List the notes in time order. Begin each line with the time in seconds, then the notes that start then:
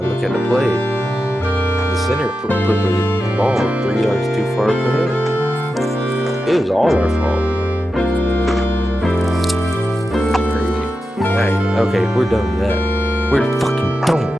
Already playing: C3 G3 A3 D4 F4 A4
0.28 A#2 G3 D4
0.32 D4 F4 G4 A#4
1.03 C3
1.40 F2 D4 G4 A#4
2.48 G2 A3 F4 A4 C5
2.54 A3
2.87 A4
3.20 A2 C4 D4 G4
3.55 C3 A#3 D4
3.59 E4 C5
3.66 F4
3.94 D4 F4 A#4
4.65 C3 A3 C4 F4 A4 C5
5.06 C4 F4 A4
5.38 D3
5.73 C3 A#3 D4 F4 C5
5.80 A#3 D4 G4
6.83 D#2 D#3 G3 D#4 F4
6.87 A#3 C4 G4 C5
7.56 F2
7.92 C2 C3 A#3 D4 F4
7.96 A#3 D4 F4 C5
9.01 F2 F3 A3 C4 E4 G4 C5
9.74 A2
10.10 D2 D3 A#3 D4 F#4
10.14 C4 F#4 A4 C5
11.17 G2 G3 G4
11.21 D4 F4 A#4 E5 A5
11.30 F5
11.60 A4
11.92 A2 D4 G4
12.29 D2
12.68 D4 F4 A#4
13.34 C3 A#3 E4
13.38 A#3 E4 G4 A4 D5
14.10 D3 G4